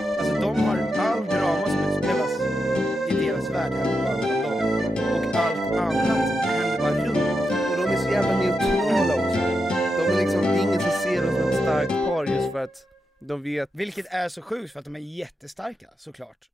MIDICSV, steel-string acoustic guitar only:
0, 0, Header, 1, 2, 480
1, 0, Start_track
1, 0, Key_signature, -3, "minor"
1, 0, Tempo, 366300
1, 250, Time_signature, 3, 2, 24, 8
1, 4582, Key_signature, 0, "major"
1, 18393, End_track
2, 0, Start_track
2, 0, Title_t, "Steel-string acoustic guitar"
2, 0, Program_c, 0, 25
2, 749, Note_on_c, 0, 57, 51
2, 765, Note_on_c, 0, 62, 49
2, 775, Note_on_c, 0, 66, 63
2, 958, Note_off_c, 0, 57, 0
2, 966, Note_off_c, 0, 62, 0
2, 971, Note_off_c, 0, 66, 0
2, 1236, Note_on_c, 0, 57, 55
2, 1252, Note_on_c, 0, 62, 54
2, 1260, Note_on_c, 0, 66, 67
2, 1441, Note_off_c, 0, 57, 0
2, 1449, Note_off_c, 0, 62, 0
2, 1453, Note_off_c, 0, 66, 0
2, 1709, Note_on_c, 0, 60, 65
2, 1718, Note_on_c, 0, 62, 53
2, 1724, Note_on_c, 0, 67, 90
2, 2082, Note_off_c, 0, 60, 0
2, 2082, Note_off_c, 0, 62, 0
2, 2088, Note_off_c, 0, 67, 0
2, 2179, Note_on_c, 0, 59, 56
2, 2188, Note_on_c, 0, 62, 55
2, 2196, Note_on_c, 0, 67, 52
2, 2389, Note_off_c, 0, 59, 0
2, 2394, Note_off_c, 0, 62, 0
2, 2394, Note_off_c, 0, 67, 0
2, 2654, Note_on_c, 0, 59, 52
2, 2666, Note_on_c, 0, 62, 48
2, 2675, Note_on_c, 0, 67, 62
2, 2866, Note_off_c, 0, 59, 0
2, 2867, Note_off_c, 0, 62, 0
2, 2875, Note_off_c, 0, 67, 0
2, 3603, Note_on_c, 0, 60, 54
2, 3611, Note_on_c, 0, 63, 44
2, 3618, Note_on_c, 0, 67, 58
2, 3822, Note_off_c, 0, 60, 0
2, 3826, Note_off_c, 0, 63, 0
2, 3828, Note_off_c, 0, 67, 0
2, 4063, Note_on_c, 0, 60, 67
2, 4070, Note_on_c, 0, 63, 52
2, 4075, Note_on_c, 0, 67, 66
2, 4304, Note_off_c, 0, 60, 0
2, 4304, Note_off_c, 0, 63, 0
2, 4309, Note_off_c, 0, 67, 0
2, 5038, Note_on_c, 0, 60, 57
2, 5043, Note_on_c, 0, 64, 51
2, 5048, Note_on_c, 0, 67, 50
2, 5271, Note_off_c, 0, 60, 0
2, 5273, Note_off_c, 0, 67, 0
2, 5275, Note_off_c, 0, 64, 0
2, 5527, Note_on_c, 0, 60, 60
2, 5533, Note_on_c, 0, 64, 49
2, 5537, Note_on_c, 0, 67, 64
2, 5758, Note_off_c, 0, 60, 0
2, 5758, Note_off_c, 0, 64, 0
2, 5762, Note_off_c, 0, 67, 0
2, 6501, Note_on_c, 0, 60, 71
2, 6520, Note_on_c, 0, 64, 53
2, 6524, Note_on_c, 0, 69, 62
2, 6719, Note_off_c, 0, 60, 0
2, 6728, Note_off_c, 0, 69, 0
2, 6729, Note_off_c, 0, 64, 0
2, 6986, Note_on_c, 0, 60, 73
2, 6995, Note_on_c, 0, 64, 73
2, 6997, Note_on_c, 0, 69, 67
2, 7200, Note_off_c, 0, 60, 0
2, 7202, Note_off_c, 0, 69, 0
2, 7205, Note_off_c, 0, 64, 0
2, 7923, Note_on_c, 0, 60, 69
2, 7931, Note_on_c, 0, 65, 55
2, 7942, Note_on_c, 0, 69, 83
2, 8141, Note_off_c, 0, 60, 0
2, 8145, Note_off_c, 0, 65, 0
2, 8151, Note_off_c, 0, 69, 0
2, 8416, Note_on_c, 0, 60, 71
2, 8427, Note_on_c, 0, 65, 47
2, 8432, Note_on_c, 0, 69, 86
2, 8630, Note_off_c, 0, 60, 0
2, 8632, Note_off_c, 0, 65, 0
2, 8637, Note_off_c, 0, 69, 0
2, 9360, Note_on_c, 0, 62, 54
2, 9366, Note_on_c, 0, 65, 54
2, 9377, Note_on_c, 0, 69, 64
2, 9576, Note_off_c, 0, 62, 0
2, 9579, Note_off_c, 0, 65, 0
2, 9585, Note_off_c, 0, 69, 0
2, 9825, Note_on_c, 0, 62, 64
2, 9844, Note_on_c, 0, 65, 44
2, 9851, Note_on_c, 0, 69, 54
2, 10052, Note_off_c, 0, 62, 0
2, 10061, Note_off_c, 0, 69, 0
2, 10063, Note_off_c, 0, 65, 0
2, 10772, Note_on_c, 0, 60, 61
2, 10783, Note_on_c, 0, 64, 49
2, 10789, Note_on_c, 0, 67, 71
2, 11013, Note_off_c, 0, 60, 0
2, 11018, Note_off_c, 0, 64, 0
2, 11021, Note_off_c, 0, 67, 0
2, 11268, Note_on_c, 0, 60, 56
2, 11276, Note_on_c, 0, 64, 51
2, 11294, Note_on_c, 0, 67, 70
2, 11499, Note_off_c, 0, 60, 0
2, 11503, Note_off_c, 0, 64, 0
2, 11512, Note_off_c, 0, 67, 0
2, 12230, Note_on_c, 0, 60, 65
2, 12243, Note_on_c, 0, 65, 64
2, 12254, Note_on_c, 0, 69, 66
2, 12455, Note_off_c, 0, 60, 0
2, 12462, Note_off_c, 0, 65, 0
2, 12465, Note_off_c, 0, 69, 0
2, 12705, Note_on_c, 0, 65, 58
2, 12710, Note_on_c, 0, 60, 67
2, 12720, Note_on_c, 0, 69, 66
2, 12930, Note_off_c, 0, 65, 0
2, 12933, Note_off_c, 0, 60, 0
2, 12938, Note_off_c, 0, 69, 0
2, 13663, Note_on_c, 0, 59, 59
2, 13683, Note_on_c, 0, 62, 58
2, 13687, Note_on_c, 0, 67, 64
2, 13881, Note_off_c, 0, 59, 0
2, 13892, Note_off_c, 0, 62, 0
2, 13892, Note_off_c, 0, 67, 0
2, 14150, Note_on_c, 0, 59, 77
2, 14160, Note_on_c, 0, 62, 51
2, 14173, Note_on_c, 0, 67, 83
2, 14362, Note_off_c, 0, 59, 0
2, 14367, Note_off_c, 0, 62, 0
2, 14373, Note_off_c, 0, 67, 0
2, 15092, Note_on_c, 0, 60, 57
2, 15101, Note_on_c, 0, 64, 60
2, 15113, Note_on_c, 0, 67, 52
2, 15316, Note_off_c, 0, 60, 0
2, 15322, Note_off_c, 0, 64, 0
2, 15323, Note_off_c, 0, 67, 0
2, 15585, Note_on_c, 0, 60, 65
2, 15593, Note_on_c, 0, 64, 65
2, 15595, Note_on_c, 0, 67, 79
2, 15813, Note_off_c, 0, 60, 0
2, 15814, Note_off_c, 0, 64, 0
2, 15818, Note_off_c, 0, 67, 0
2, 16070, Note_on_c, 0, 60, 66
2, 16079, Note_on_c, 0, 64, 61
2, 16083, Note_on_c, 0, 67, 69
2, 16305, Note_off_c, 0, 60, 0
2, 16306, Note_off_c, 0, 67, 0
2, 16307, Note_off_c, 0, 64, 0
2, 18393, End_track
0, 0, End_of_file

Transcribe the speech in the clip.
Alltså de har, all drama som utspelas i deras värld händer bara mellan dem. Och allt annat händer bara runt dem. Och de är så jävla neutrala också De är liksom, det är ingen som ser dem som ett starkt par just för att de vet Vilket är så sjukt för att de är jättestarka, såklart.